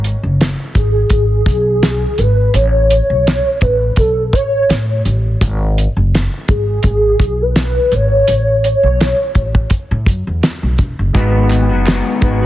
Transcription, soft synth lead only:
0.76 1.09 G#4 medium
1.12 2.20 G#4 medium
2.18 2.55 B4 loud
2.54 2.88 C#5 loud
2.89 3.63 C#5 loud
3.61 3.99 B4 medium
3.98 4.32 A4 medium
4.33 5.01 C#5 medium
6.49 7.43 G#4 medium
7.41 7.95 B4 loud
7.94 8.64 C#5 loud
8.65 9.68 C#5 loud
12.23 12.45 B4 loud

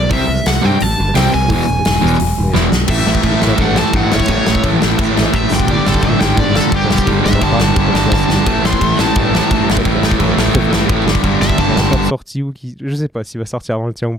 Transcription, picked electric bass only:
0.11 0.23 C2 loud
0.28 0.40 C2 medium
0.46 0.58 C2 medium
0.65 0.76 G2 medium
0.82 0.93 A1 loud
1.00 1.11 G1 loud
1.16 1.28 C2 medium
1.34 1.45 C2 loud
1.50 1.61 E1 loud
1.68 1.80 E1 loud
1.86 1.97 E1 medium
2.03 2.14 E1 medium
2.21 2.32 E1 medium
2.38 2.49 E1 medium
2.55 2.66 E1 medium
2.72 2.84 B1 medium
2.89 3.00 A1 loud
3.07 3.18 A1 medium
3.24 3.34 A1 medium
3.42 3.52 A1 medium
3.59 3.80 A1 medium
3.93 4.04 A1 medium
4.14 4.24 G1 medium
4.29 4.39 A1 loud
4.48 4.58 A1 medium
4.64 4.75 A1 medium
4.83 4.93 A1 medium
4.99 5.09 A1 medium
5.18 5.27 A1 medium
5.34 5.44 A1 medium
5.51 5.61 G1 medium
5.69 5.79 G1 loud
5.87 5.97 G1 medium
6.03 6.13 G1 medium
6.21 6.31 G1 medium
6.37 6.58 G1 loud
6.72 6.83 G1 medium
6.90 7.00 E1 medium
7.07 7.18 G1 loud
7.25 7.35 G1 medium
7.42 7.53 G1 medium
7.60 7.70 G1 medium
7.76 7.87 G1 medium
7.94 8.04 G1 medium
8.12 8.23 G1 medium
8.28 8.39 G1 medium
8.47 8.57 A1 loud
8.64 8.74 A1 medium
8.81 8.92 A1 medium
8.99 9.09 A1 medium
9.17 9.37 A1 medium
9.51 9.62 A1 medium
9.70 9.79 G1 medium
9.85 9.96 A1 loud
10.02 10.13 A1 medium
10.20 10.31 A1 medium
10.37 10.48 A1 medium
10.55 10.65 A1 medium
10.71 10.81 A1 loud
10.90 11.00 A1 medium
11.05 11.16 G1 medium
11.23 11.34 G1 loud
11.40 11.51 G1 loud
11.59 11.69 G1 medium
11.76 11.87 G1 medium
11.93 12.11 G1 medium

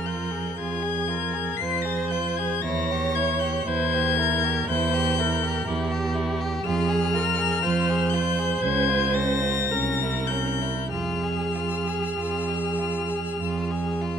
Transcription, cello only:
0.00 0.46 F2 medium
0.59 1.47 F2 medium
1.58 2.50 F2 medium
2.63 3.54 E2 medium
3.65 4.56 E2 medium
4.67 5.55 E2 loud
5.66 6.52 E2 medium
6.64 7.50 F2 medium
7.62 8.51 F2 medium
8.61 9.56 C#2 medium
9.69 10.75 C2 medium
10.89 12.01 F2 medium
12.17 13.25 F2 medium
13.39 14.18 F2 medium

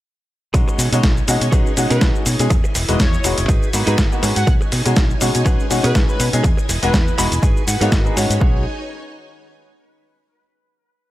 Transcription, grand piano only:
0.54 0.87 G#3 loud
0.54 0.87 C#4 medium
0.54 0.87 D#4 medium
0.54 0.87 F#4 loud
0.93 1.08 G#3 medium
0.93 1.09 C#4 medium
0.93 1.09 D#4 medium
0.93 1.09 F#4 loud
1.28 1.45 G#3 medium
1.28 1.46 C#4 medium
1.28 1.46 D#4 medium
1.28 1.46 F#4 loud
1.53 1.64 G#3 loud
1.53 1.64 C#4 medium
1.53 1.64 D#4 medium
1.53 1.65 F#4 loud
1.77 1.99 G#3 medium
1.77 1.99 C#4 medium
1.77 1.99 D#4 medium
1.77 1.99 F#4 loud
2.01 2.36 G#3 medium
2.01 2.37 C#4 medium
2.01 2.37 D#4 medium
2.01 2.37 F#4 loud
2.39 2.49 G#3 medium
2.39 2.49 C#4 medium
2.39 2.49 D#4 medium
2.39 2.49 G#4 loud
2.88 2.98 G#3 loud
2.88 2.98 B3 medium
2.88 2.98 D#4 medium
2.88 2.98 F#4 loud
3.24 3.36 G#3 medium
3.24 3.36 B3 medium
3.24 3.36 D#4 medium
3.24 3.36 F#4 loud
3.73 3.85 A#3 medium
3.73 3.85 B3 medium
3.73 3.85 D#4 medium
3.73 3.85 F#4 medium
3.87 3.96 A#3 medium
3.87 3.97 B3 medium
3.87 3.97 D#4 medium
3.87 3.97 F#4 loud
4.12 4.21 A#3 medium
4.12 4.21 B3 medium
4.12 4.21 D#4 medium
4.12 4.22 F#4 medium
4.22 4.82 G#3 medium
4.22 4.82 C#4 medium
4.22 4.83 D#4 medium
4.22 4.83 F#4 medium
4.85 5.01 G#3 medium
4.85 5.01 C#4 medium
4.85 5.02 D#4 medium
4.85 5.02 F#4 loud
5.21 5.39 G#3 medium
5.21 5.39 C#4 medium
5.21 5.39 D#4 medium
5.21 5.39 F#4 loud
5.45 5.57 G#3 loud
5.45 5.57 C#4 medium
5.45 5.57 D#4 medium
5.45 5.58 F#4 loud
5.70 5.92 G#3 medium
5.70 5.92 C#4 medium
5.70 5.93 D#4 medium
5.70 5.93 F#4 loud
5.95 6.30 G#3 medium
5.95 6.30 C#4 medium
5.95 6.30 D#4 medium
5.95 6.30 F#4 medium
6.33 6.43 G#3 medium
6.33 6.43 C#4 medium
6.33 6.43 D#4 medium
6.33 6.43 G#4 loud
6.82 6.92 G#3 loud
6.82 6.92 B3 medium
6.82 6.92 D#4 medium
6.82 6.92 F#4 loud
7.18 7.29 G#3 medium
7.18 7.30 B3 medium
7.18 7.30 D#4 medium
7.18 7.30 F#4 loud
7.80 8.02 A#3 loud
7.80 8.02 B3 medium
7.80 8.02 D#4 medium
7.80 8.02 F#4 loud
8.05 8.14 A#3 medium
8.05 8.14 B3 medium
8.05 8.14 D#4 medium
8.05 8.14 G#4 medium
8.16 8.38 G#3 medium
8.16 8.39 C#4 medium
8.16 8.40 D#4 medium
8.16 8.41 F#4 medium
8.40 8.59 G#3 medium
8.40 8.60 C#4 medium
8.40 8.60 D#4 medium
8.40 8.60 F#4 medium

